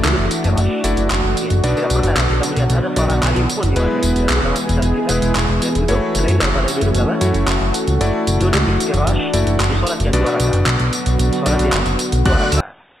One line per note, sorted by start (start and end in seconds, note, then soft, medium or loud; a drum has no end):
0.00 1.60 E3 medium
0.00 0.81 A3 medium
0.00 1.60 A3 medium
0.00 1.62 D4 medium
0.00 0.81 E4 medium
0.00 0.81 F#4 medium
0.00 3.72 F#4 medium
0.00 0.81 D5 loud
0.04 0.15 C#2 loud
0.04 clap loud
0.04 closed hi-hat medium
0.04 tambourine soft
0.18 0.29 F#1 medium
0.31 closed hi-hat medium
0.31 tambourine medium
0.44 0.55 F#1 medium
0.44 closed hi-hat soft
0.44 tambourine soft
0.57 0.68 F#1 loud
0.57 closed hi-hat medium
0.57 tambourine soft
0.84 0.95 F#1 loud
0.84 1.07 A3 medium
0.84 1.07 E4 medium
0.84 1.07 F#4 medium
0.84 1.07 D5 medium
0.84 closed hi-hat medium
0.84 tambourine medium
0.97 1.08 F#1 medium
0.97 closed hi-hat soft
0.97 tambourine soft
1.10 1.22 F#1 loud
1.10 clap loud
1.10 closed hi-hat medium
1.10 tambourine soft
1.24 1.35 F#1 medium
1.37 closed hi-hat medium
1.37 tambourine medium
1.50 1.61 F#1 medium
1.50 closed hi-hat soft
1.50 tambourine soft
1.64 1.75 B1 loud
1.64 2.93 B2 medium
1.64 3.74 D3 medium
1.64 3.74 F#3 medium
1.64 2.93 B3 medium
1.64 5.85 B3 medium
1.64 2.93 D4 medium
1.64 2.93 F#4 medium
1.64 2.93 D5 loud
1.64 closed hi-hat medium
1.64 tambourine soft
1.77 tambourine soft
1.90 2.01 B1 medium
1.90 closed hi-hat medium
1.90 tambourine medium
2.03 2.15 F#1 medium
2.03 closed hi-hat soft
2.03 tambourine soft
2.17 2.28 B1 loud
2.17 clap loud
2.17 closed hi-hat medium
2.17 tambourine soft
2.30 2.41 B1 medium
2.43 closed hi-hat medium
2.43 tambourine medium
2.57 2.68 B1 medium
2.57 closed hi-hat soft
2.57 tambourine soft
2.70 2.81 B1 loud
2.70 closed hi-hat medium
2.70 tambourine soft
2.96 3.07 B1 medium
2.96 3.19 B2 medium
2.96 3.19 B3 medium
2.96 3.19 D4 medium
2.96 3.19 F#4 medium
2.96 3.19 D5 medium
2.96 closed hi-hat medium
2.96 tambourine medium
3.10 3.21 B1 medium
3.10 closed hi-hat soft
3.10 tambourine soft
3.23 3.34 B1 loud
3.23 clap loud
3.23 closed hi-hat medium
3.23 tambourine soft
3.36 3.47 B1 medium
3.36 closed hi-hat soft
3.49 closed hi-hat medium
3.49 tambourine medium
3.63 3.74 F#1 medium
3.63 closed hi-hat soft
3.63 tambourine soft
3.76 3.87 E1 loud
3.76 7.97 E3 medium
3.76 5.06 G#3 medium
3.76 5.86 G#3 medium
3.76 5.06 B3 medium
3.76 5.06 E4 medium
3.76 5.87 G#4 medium
3.76 5.06 B4 medium
3.76 closed hi-hat medium
3.76 tambourine soft
4.03 4.14 E1 medium
4.03 closed hi-hat medium
4.03 tambourine medium
4.16 4.27 E1 medium
4.16 closed hi-hat soft
4.16 tambourine soft
4.29 4.40 B1 loud
4.29 clap loud
4.29 closed hi-hat medium
4.29 tambourine soft
4.43 4.54 E1 medium
4.56 closed hi-hat medium
4.56 tambourine medium
4.69 4.80 E1 medium
4.69 closed hi-hat soft
4.69 tambourine soft
4.82 4.93 E1 medium
4.82 closed hi-hat medium
4.82 tambourine soft
5.09 5.20 E1 medium
5.09 5.31 G#3 medium
5.09 5.31 B3 medium
5.09 5.31 E4 medium
5.09 5.31 B4 medium
5.09 closed hi-hat medium
5.09 tambourine medium
5.22 5.33 E1 medium
5.22 closed hi-hat soft
5.22 tambourine soft
5.35 5.46 E1 medium
5.35 clap loud
5.35 closed hi-hat medium
5.35 tambourine soft
5.49 5.60 E1 medium
5.62 closed hi-hat medium
5.62 tambourine medium
5.75 5.86 E1 medium
5.75 closed hi-hat soft
5.75 tambourine soft
5.88 5.99 F#1 loud
5.88 10.09 A3 medium
5.88 7.18 A3 medium
5.88 7.99 C#4 medium
5.88 7.18 E4 medium
5.88 10.09 F#4 medium
5.88 7.18 F#4 medium
5.88 7.18 C#5 loud
5.88 closed hi-hat medium
5.88 tambourine soft
6.15 6.26 F#1 medium
6.15 closed hi-hat medium
6.15 tambourine medium
6.28 6.39 F#2 medium
6.28 closed hi-hat soft
6.28 tambourine soft
6.41 6.53 F#1 loud
6.41 clap loud
6.41 closed hi-hat medium
6.41 tambourine soft
6.55 6.66 F#1 medium
6.68 closed hi-hat medium
6.68 tambourine medium
6.81 6.92 F#1 medium
6.81 closed hi-hat soft
6.81 tambourine soft
6.95 7.06 F#1 loud
6.95 closed hi-hat medium
6.95 tambourine soft
7.21 7.32 F#2 loud
7.21 7.44 A3 medium
7.21 7.44 E4 medium
7.21 7.44 F#4 medium
7.21 7.44 C#5 medium
7.21 closed hi-hat medium
7.21 tambourine medium
7.34 7.45 F#1 medium
7.34 closed hi-hat soft
7.34 tambourine soft
7.48 7.59 F#1 loud
7.48 clap loud
7.48 closed hi-hat medium
7.48 tambourine soft
7.61 7.72 F#1 medium
7.74 closed hi-hat medium
7.74 tambourine medium
7.87 7.98 C#2 medium
7.87 closed hi-hat soft
7.87 tambourine soft
8.01 8.12 F#1 medium
8.01 10.11 E3 medium
8.01 9.30 A3 medium
8.01 10.11 D4 medium
8.01 9.30 E4 medium
8.01 9.30 F#4 medium
8.01 9.30 D5 loud
8.01 closed hi-hat medium
8.01 tambourine soft
8.27 8.38 F#1 medium
8.27 closed hi-hat medium
8.27 tambourine medium
8.41 8.52 F#1 medium
8.41 closed hi-hat soft
8.41 tambourine soft
8.54 8.65 C#2 loud
8.54 clap loud
8.54 closed hi-hat medium
8.54 tambourine soft
8.67 8.78 F#1 medium
8.80 closed hi-hat medium
8.80 tambourine medium
8.94 9.05 F#1 medium
8.94 closed hi-hat soft
8.94 tambourine soft
9.07 9.18 F#1 loud
9.07 closed hi-hat medium
9.07 tambourine soft
9.34 9.44 F#1 medium
9.34 9.56 A3 medium
9.34 9.56 E4 medium
9.34 9.56 F#4 medium
9.34 9.56 D5 medium
9.34 closed hi-hat medium
9.34 tambourine medium
9.47 9.58 F#1 medium
9.47 closed hi-hat medium
9.47 tambourine soft
9.60 9.71 F#1 loud
9.60 clap loud
9.60 closed hi-hat medium
9.60 tambourine soft
9.73 9.84 F#1 medium
9.87 closed hi-hat medium
9.87 tambourine medium
10.00 10.11 F#1 medium
10.00 closed hi-hat medium
10.00 tambourine soft
10.13 10.24 B1 loud
10.13 11.43 B2 medium
10.13 12.24 D3 medium
10.13 12.24 F#3 medium
10.13 11.43 B3 medium
10.13 12.24 B3 medium
10.13 11.43 D4 medium
10.13 12.24 F#4 medium
10.13 11.43 F#4 medium
10.13 11.43 D5 loud
10.13 closed hi-hat medium
10.13 tambourine soft
10.26 closed hi-hat soft
10.26 tambourine soft
10.40 10.51 B1 medium
10.40 closed hi-hat medium
10.40 tambourine medium
10.53 10.64 F#1 medium
10.53 closed hi-hat medium
10.53 tambourine soft
10.66 10.77 B1 medium
10.66 clap loud
10.66 closed hi-hat medium
10.66 tambourine soft
10.79 10.91 B1 medium
10.79 closed hi-hat soft
10.93 closed hi-hat medium
10.93 tambourine medium
11.06 11.17 B1 medium
11.06 closed hi-hat medium
11.06 tambourine soft
11.19 11.30 B1 loud
11.19 closed hi-hat medium
11.19 tambourine soft
11.33 closed hi-hat soft
11.33 tambourine soft
11.46 11.57 B1 loud
11.46 11.69 B2 medium
11.46 11.69 B3 medium
11.46 11.69 D4 medium
11.46 11.69 F#4 medium
11.46 11.69 D5 medium
11.46 closed hi-hat medium
11.46 tambourine medium
11.59 11.70 B1 medium
11.59 closed hi-hat medium
11.59 tambourine soft
11.72 11.83 F#1 loud
11.72 clap loud
11.72 closed hi-hat medium
11.72 tambourine soft
11.86 11.97 F#1 medium
11.86 closed hi-hat soft
11.86 tambourine soft
11.99 closed hi-hat medium
11.99 tambourine medium
12.12 12.23 B1 medium
12.12 closed hi-hat medium
12.12 tambourine soft
12.25 12.36 D2 loud
12.25 12.61 D3 medium
12.25 12.61 F#3 medium
12.25 12.61 A3 medium
12.25 12.61 D4 medium
12.25 12.61 F#4 medium
12.25 12.61 A4 medium
12.25 12.61 D5 loud
12.25 12.54 F#6 loud
12.25 kick loud
12.25 closed hi-hat medium
12.25 crash loud
12.25 tambourine soft
12.39 tambourine soft
12.52 12.61 D2 loud
12.52 12.61 E6 loud
12.52 open hi-hat loud
12.52 tambourine medium